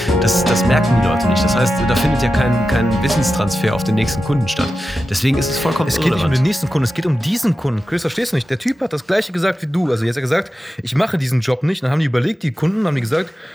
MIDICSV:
0, 0, Header, 1, 6, 480
1, 0, Start_track
1, 0, Key_signature, 6, "major"
1, 0, Tempo, 374532
1, 103, Time_signature, 7, 2, 24, 8
1, 15215, End_track
2, 0, Start_track
2, 0, Title_t, "Grand piano"
2, 0, Program_c, 0, 0
2, 103, Note_on_c, 0, 61, 67
2, 105, Note_on_c, 0, 54, 74
2, 113, Note_on_c, 0, 65, 65
2, 113, Note_on_c, 0, 70, 75
2, 3426, Note_off_c, 0, 61, 0
2, 3427, Note_off_c, 0, 54, 0
2, 3431, Note_off_c, 0, 65, 0
2, 3431, Note_off_c, 0, 70, 0
2, 3482, Note_on_c, 0, 65, 61
2, 3486, Note_on_c, 0, 58, 60
2, 3488, Note_on_c, 0, 61, 55
2, 3490, Note_on_c, 0, 70, 63
2, 6789, Note_off_c, 0, 65, 0
2, 6791, Note_off_c, 0, 58, 0
2, 6792, Note_off_c, 0, 61, 0
2, 6793, Note_off_c, 0, 70, 0
2, 6836, Note_on_c, 0, 56, 77
2, 6838, Note_on_c, 0, 65, 68
2, 6841, Note_on_c, 0, 68, 72
2, 6847, Note_on_c, 0, 73, 79
2, 10138, Note_off_c, 0, 56, 0
2, 10139, Note_off_c, 0, 65, 0
2, 10140, Note_off_c, 0, 68, 0
2, 10143, Note_off_c, 0, 73, 0
2, 10182, Note_on_c, 0, 54, 64
2, 10183, Note_on_c, 0, 65, 54
2, 10187, Note_on_c, 0, 61, 57
2, 10188, Note_on_c, 0, 70, 63
2, 13488, Note_off_c, 0, 54, 0
2, 13489, Note_off_c, 0, 65, 0
2, 13491, Note_off_c, 0, 61, 0
2, 13491, Note_off_c, 0, 70, 0
2, 15215, End_track
3, 0, Start_track
3, 0, Title_t, "Flugelhorn"
3, 0, Program_c, 1, 56
3, 106, Note_on_c, 1, 61, 101
3, 6443, Note_off_c, 1, 61, 0
3, 6752, Note_on_c, 1, 60, 71
3, 6848, Note_on_c, 1, 61, 101
3, 6867, Note_off_c, 1, 60, 0
3, 10194, Note_on_c, 1, 58, 80
3, 10214, Note_off_c, 1, 61, 0
3, 13306, Note_off_c, 1, 58, 0
3, 15215, End_track
4, 0, Start_track
4, 0, Title_t, "Bass clarinet"
4, 0, Program_c, 2, 71
4, 387, Note_on_c, 2, 53, 87
4, 623, Note_on_c, 2, 54, 92
4, 642, Note_off_c, 2, 53, 0
4, 876, Note_on_c, 2, 56, 87
4, 896, Note_off_c, 2, 54, 0
4, 1115, Note_on_c, 2, 58, 97
4, 1134, Note_off_c, 2, 56, 0
4, 1585, Note_on_c, 2, 56, 87
4, 1604, Note_off_c, 2, 58, 0
4, 2066, Note_on_c, 2, 54, 85
4, 2086, Note_off_c, 2, 56, 0
4, 2551, Note_on_c, 2, 58, 94
4, 2570, Note_off_c, 2, 54, 0
4, 3012, Note_on_c, 2, 56, 88
4, 3031, Note_off_c, 2, 58, 0
4, 3476, Note_on_c, 2, 54, 94
4, 3495, Note_off_c, 2, 56, 0
4, 3957, Note_off_c, 2, 54, 0
4, 3974, Note_on_c, 2, 53, 92
4, 4448, Note_on_c, 2, 51, 76
4, 4468, Note_off_c, 2, 53, 0
4, 6363, Note_off_c, 2, 51, 0
4, 7118, Note_on_c, 2, 51, 76
4, 7217, Note_off_c, 2, 51, 0
4, 7359, Note_on_c, 2, 53, 85
4, 7831, Note_on_c, 2, 56, 94
4, 7850, Note_off_c, 2, 53, 0
4, 8304, Note_on_c, 2, 54, 93
4, 8323, Note_off_c, 2, 56, 0
4, 8772, Note_on_c, 2, 53, 88
4, 8791, Note_off_c, 2, 54, 0
4, 9242, Note_on_c, 2, 58, 98
4, 9261, Note_off_c, 2, 53, 0
4, 9728, Note_on_c, 2, 56, 99
4, 9748, Note_off_c, 2, 58, 0
4, 10199, Note_off_c, 2, 56, 0
4, 10207, Note_on_c, 2, 54, 91
4, 13021, Note_off_c, 2, 54, 0
4, 15215, End_track
5, 0, Start_track
5, 0, Title_t, "Upright bass"
5, 0, Program_c, 3, 32
5, 104, Note_on_c, 3, 30, 89
5, 404, Note_off_c, 3, 30, 0
5, 476, Note_on_c, 3, 29, 72
5, 671, Note_off_c, 3, 29, 0
5, 825, Note_on_c, 3, 34, 99
5, 1187, Note_on_c, 3, 30, 78
5, 1207, Note_off_c, 3, 34, 0
5, 1388, Note_off_c, 3, 30, 0
5, 1559, Note_on_c, 3, 42, 89
5, 1855, Note_off_c, 3, 42, 0
5, 1904, Note_on_c, 3, 34, 89
5, 2107, Note_off_c, 3, 34, 0
5, 2275, Note_on_c, 3, 29, 81
5, 2574, Note_off_c, 3, 29, 0
5, 2630, Note_on_c, 3, 30, 82
5, 2932, Note_off_c, 3, 30, 0
5, 2990, Note_on_c, 3, 34, 81
5, 3192, Note_off_c, 3, 34, 0
5, 3346, Note_on_c, 3, 30, 89
5, 3550, Note_off_c, 3, 30, 0
5, 3710, Note_on_c, 3, 29, 85
5, 4012, Note_off_c, 3, 29, 0
5, 4069, Note_on_c, 3, 42, 89
5, 4272, Note_off_c, 3, 42, 0
5, 4429, Note_on_c, 3, 42, 78
5, 4632, Note_off_c, 3, 42, 0
5, 4786, Note_on_c, 3, 42, 84
5, 5090, Note_off_c, 3, 42, 0
5, 5159, Note_on_c, 3, 29, 85
5, 5358, Note_off_c, 3, 29, 0
5, 5519, Note_on_c, 3, 30, 82
5, 5718, Note_off_c, 3, 30, 0
5, 5869, Note_on_c, 3, 42, 76
5, 6072, Note_off_c, 3, 42, 0
5, 6248, Note_on_c, 3, 30, 78
5, 6443, Note_off_c, 3, 30, 0
5, 6591, Note_on_c, 3, 30, 85
5, 6693, Note_off_c, 3, 30, 0
5, 6842, Note_on_c, 3, 30, 87
5, 7139, Note_off_c, 3, 30, 0
5, 7186, Note_on_c, 3, 32, 78
5, 7390, Note_off_c, 3, 32, 0
5, 7563, Note_on_c, 3, 37, 94
5, 7905, Note_on_c, 3, 30, 94
5, 7924, Note_off_c, 3, 37, 0
5, 8108, Note_off_c, 3, 30, 0
5, 8281, Note_on_c, 3, 42, 99
5, 8576, Note_off_c, 3, 42, 0
5, 8632, Note_on_c, 3, 37, 90
5, 8831, Note_off_c, 3, 37, 0
5, 8999, Note_on_c, 3, 32, 87
5, 9295, Note_off_c, 3, 32, 0
5, 9349, Note_on_c, 3, 30, 76
5, 9648, Note_off_c, 3, 30, 0
5, 9709, Note_on_c, 3, 37, 87
5, 9909, Note_off_c, 3, 37, 0
5, 10074, Note_on_c, 3, 30, 88
5, 10172, Note_off_c, 3, 30, 0
5, 10195, Note_on_c, 3, 30, 92
5, 10392, Note_off_c, 3, 30, 0
5, 10431, Note_on_c, 3, 29, 83
5, 10728, Note_off_c, 3, 29, 0
5, 10792, Note_on_c, 3, 42, 97
5, 10989, Note_off_c, 3, 42, 0
5, 11148, Note_on_c, 3, 42, 79
5, 11347, Note_off_c, 3, 42, 0
5, 11521, Note_on_c, 3, 42, 71
5, 11813, Note_off_c, 3, 42, 0
5, 11882, Note_on_c, 3, 29, 86
5, 12074, Note_off_c, 3, 29, 0
5, 12239, Note_on_c, 3, 30, 78
5, 12432, Note_off_c, 3, 30, 0
5, 12601, Note_on_c, 3, 42, 81
5, 12793, Note_off_c, 3, 42, 0
5, 12952, Note_on_c, 3, 30, 70
5, 13148, Note_off_c, 3, 30, 0
5, 13309, Note_on_c, 3, 30, 81
5, 13406, Note_off_c, 3, 30, 0
5, 15215, End_track
6, 0, Start_track
6, 0, Title_t, "Drums"
6, 103, Note_on_c, 9, 42, 69
6, 104, Note_on_c, 9, 36, 88
6, 231, Note_off_c, 9, 42, 0
6, 232, Note_off_c, 9, 36, 0
6, 350, Note_on_c, 9, 42, 58
6, 478, Note_off_c, 9, 42, 0
6, 589, Note_on_c, 9, 38, 98
6, 589, Note_on_c, 9, 42, 83
6, 717, Note_off_c, 9, 38, 0
6, 717, Note_off_c, 9, 42, 0
6, 826, Note_on_c, 9, 36, 62
6, 828, Note_on_c, 9, 42, 53
6, 954, Note_off_c, 9, 36, 0
6, 956, Note_off_c, 9, 42, 0
6, 1067, Note_on_c, 9, 38, 33
6, 1067, Note_on_c, 9, 42, 82
6, 1195, Note_off_c, 9, 38, 0
6, 1195, Note_off_c, 9, 42, 0
6, 1312, Note_on_c, 9, 42, 64
6, 1440, Note_off_c, 9, 42, 0
6, 1543, Note_on_c, 9, 42, 74
6, 1671, Note_off_c, 9, 42, 0
6, 1787, Note_on_c, 9, 42, 58
6, 1788, Note_on_c, 9, 36, 69
6, 1915, Note_off_c, 9, 42, 0
6, 1916, Note_off_c, 9, 36, 0
6, 2032, Note_on_c, 9, 42, 83
6, 2160, Note_off_c, 9, 42, 0
6, 2268, Note_on_c, 9, 38, 32
6, 2268, Note_on_c, 9, 42, 62
6, 2396, Note_off_c, 9, 38, 0
6, 2396, Note_off_c, 9, 42, 0
6, 2512, Note_on_c, 9, 38, 93
6, 2512, Note_on_c, 9, 42, 78
6, 2640, Note_off_c, 9, 38, 0
6, 2640, Note_off_c, 9, 42, 0
6, 2748, Note_on_c, 9, 38, 32
6, 2748, Note_on_c, 9, 42, 57
6, 2877, Note_off_c, 9, 38, 0
6, 2877, Note_off_c, 9, 42, 0
6, 2992, Note_on_c, 9, 42, 68
6, 2994, Note_on_c, 9, 36, 95
6, 3121, Note_off_c, 9, 42, 0
6, 3122, Note_off_c, 9, 36, 0
6, 3236, Note_on_c, 9, 42, 53
6, 3364, Note_off_c, 9, 42, 0
6, 3477, Note_on_c, 9, 36, 94
6, 3477, Note_on_c, 9, 42, 71
6, 3606, Note_off_c, 9, 36, 0
6, 3606, Note_off_c, 9, 42, 0
6, 3725, Note_on_c, 9, 38, 33
6, 3725, Note_on_c, 9, 42, 59
6, 3854, Note_off_c, 9, 38, 0
6, 3854, Note_off_c, 9, 42, 0
6, 3966, Note_on_c, 9, 38, 110
6, 3966, Note_on_c, 9, 42, 74
6, 4094, Note_off_c, 9, 38, 0
6, 4094, Note_off_c, 9, 42, 0
6, 4202, Note_on_c, 9, 36, 60
6, 4205, Note_on_c, 9, 42, 50
6, 4330, Note_off_c, 9, 36, 0
6, 4333, Note_off_c, 9, 42, 0
6, 4448, Note_on_c, 9, 42, 79
6, 4577, Note_off_c, 9, 42, 0
6, 4685, Note_on_c, 9, 42, 60
6, 4813, Note_off_c, 9, 42, 0
6, 4926, Note_on_c, 9, 42, 65
6, 5054, Note_off_c, 9, 42, 0
6, 5161, Note_on_c, 9, 36, 73
6, 5164, Note_on_c, 9, 42, 60
6, 5289, Note_off_c, 9, 36, 0
6, 5292, Note_off_c, 9, 42, 0
6, 5405, Note_on_c, 9, 42, 88
6, 5533, Note_off_c, 9, 42, 0
6, 5643, Note_on_c, 9, 42, 58
6, 5772, Note_off_c, 9, 42, 0
6, 5881, Note_on_c, 9, 38, 95
6, 5881, Note_on_c, 9, 42, 78
6, 6009, Note_off_c, 9, 38, 0
6, 6009, Note_off_c, 9, 42, 0
6, 6125, Note_on_c, 9, 42, 59
6, 6253, Note_off_c, 9, 42, 0
6, 6356, Note_on_c, 9, 38, 32
6, 6356, Note_on_c, 9, 42, 80
6, 6359, Note_on_c, 9, 36, 100
6, 6484, Note_off_c, 9, 38, 0
6, 6484, Note_off_c, 9, 42, 0
6, 6487, Note_off_c, 9, 36, 0
6, 6602, Note_on_c, 9, 42, 63
6, 6730, Note_off_c, 9, 42, 0
6, 6836, Note_on_c, 9, 42, 67
6, 6839, Note_on_c, 9, 36, 90
6, 6964, Note_off_c, 9, 42, 0
6, 6968, Note_off_c, 9, 36, 0
6, 7085, Note_on_c, 9, 38, 34
6, 7085, Note_on_c, 9, 42, 60
6, 7213, Note_off_c, 9, 38, 0
6, 7213, Note_off_c, 9, 42, 0
6, 7319, Note_on_c, 9, 38, 94
6, 7319, Note_on_c, 9, 42, 75
6, 7447, Note_off_c, 9, 38, 0
6, 7447, Note_off_c, 9, 42, 0
6, 7559, Note_on_c, 9, 36, 59
6, 7559, Note_on_c, 9, 42, 51
6, 7687, Note_off_c, 9, 36, 0
6, 7687, Note_off_c, 9, 42, 0
6, 7800, Note_on_c, 9, 42, 74
6, 7928, Note_off_c, 9, 42, 0
6, 8040, Note_on_c, 9, 42, 55
6, 8168, Note_off_c, 9, 42, 0
6, 8281, Note_on_c, 9, 38, 30
6, 8281, Note_on_c, 9, 42, 70
6, 8409, Note_off_c, 9, 38, 0
6, 8409, Note_off_c, 9, 42, 0
6, 8514, Note_on_c, 9, 36, 74
6, 8515, Note_on_c, 9, 42, 54
6, 8642, Note_off_c, 9, 36, 0
6, 8643, Note_off_c, 9, 42, 0
6, 8753, Note_on_c, 9, 38, 33
6, 8753, Note_on_c, 9, 42, 77
6, 8881, Note_off_c, 9, 38, 0
6, 8881, Note_off_c, 9, 42, 0
6, 8996, Note_on_c, 9, 42, 61
6, 9124, Note_off_c, 9, 42, 0
6, 9227, Note_on_c, 9, 38, 98
6, 9227, Note_on_c, 9, 42, 74
6, 9355, Note_off_c, 9, 38, 0
6, 9355, Note_off_c, 9, 42, 0
6, 9477, Note_on_c, 9, 42, 59
6, 9605, Note_off_c, 9, 42, 0
6, 9711, Note_on_c, 9, 42, 77
6, 9712, Note_on_c, 9, 36, 100
6, 9839, Note_off_c, 9, 42, 0
6, 9840, Note_off_c, 9, 36, 0
6, 9954, Note_on_c, 9, 42, 56
6, 10082, Note_off_c, 9, 42, 0
6, 10193, Note_on_c, 9, 36, 94
6, 10195, Note_on_c, 9, 42, 77
6, 10322, Note_off_c, 9, 36, 0
6, 10323, Note_off_c, 9, 42, 0
6, 10439, Note_on_c, 9, 38, 36
6, 10439, Note_on_c, 9, 42, 64
6, 10567, Note_off_c, 9, 38, 0
6, 10567, Note_off_c, 9, 42, 0
6, 10676, Note_on_c, 9, 38, 101
6, 10676, Note_on_c, 9, 42, 84
6, 10804, Note_off_c, 9, 38, 0
6, 10804, Note_off_c, 9, 42, 0
6, 10912, Note_on_c, 9, 36, 62
6, 10916, Note_on_c, 9, 42, 56
6, 11040, Note_off_c, 9, 36, 0
6, 11044, Note_off_c, 9, 42, 0
6, 11152, Note_on_c, 9, 36, 100
6, 11152, Note_on_c, 9, 42, 82
6, 11280, Note_off_c, 9, 36, 0
6, 11280, Note_off_c, 9, 42, 0
6, 11401, Note_on_c, 9, 38, 33
6, 11401, Note_on_c, 9, 42, 57
6, 11529, Note_off_c, 9, 38, 0
6, 11529, Note_off_c, 9, 42, 0
6, 11634, Note_on_c, 9, 36, 89
6, 11638, Note_on_c, 9, 38, 29
6, 11638, Note_on_c, 9, 42, 72
6, 11763, Note_off_c, 9, 36, 0
6, 11766, Note_off_c, 9, 38, 0
6, 11766, Note_off_c, 9, 42, 0
6, 11885, Note_on_c, 9, 42, 55
6, 12013, Note_off_c, 9, 42, 0
6, 12116, Note_on_c, 9, 36, 93
6, 12122, Note_on_c, 9, 42, 73
6, 12244, Note_off_c, 9, 36, 0
6, 12250, Note_off_c, 9, 42, 0
6, 12355, Note_on_c, 9, 36, 72
6, 12358, Note_on_c, 9, 42, 57
6, 12483, Note_off_c, 9, 36, 0
6, 12486, Note_off_c, 9, 42, 0
6, 12600, Note_on_c, 9, 38, 100
6, 12600, Note_on_c, 9, 42, 76
6, 12729, Note_off_c, 9, 38, 0
6, 12729, Note_off_c, 9, 42, 0
6, 12841, Note_on_c, 9, 42, 53
6, 12969, Note_off_c, 9, 42, 0
6, 13072, Note_on_c, 9, 36, 90
6, 13073, Note_on_c, 9, 42, 72
6, 13200, Note_off_c, 9, 36, 0
6, 13202, Note_off_c, 9, 42, 0
6, 13310, Note_on_c, 9, 42, 55
6, 13438, Note_off_c, 9, 42, 0
6, 15215, End_track
0, 0, End_of_file